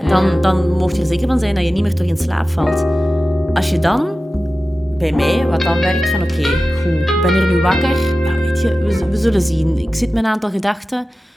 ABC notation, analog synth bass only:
X:1
M:6/8
L:1/8
Q:3/8=47
K:Ebmix
V:1 name="Analog synth bass" clef=bass
E,,2 D,,2 F,, _F,, | E,,2 E,, D,, D,,2 | E,,6 | E,,3 D,,2 =A,,, |]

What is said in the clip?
Dan, dan mocht je er zeker van zijn dat je niet meer terug in slaap valt. Als je dan, bij mij, wat dan werkt van... Oké, goed, ik ben hier nu wakker. Ja, weet je, we, we zullen zien. Ik zit met een aantal gedachten.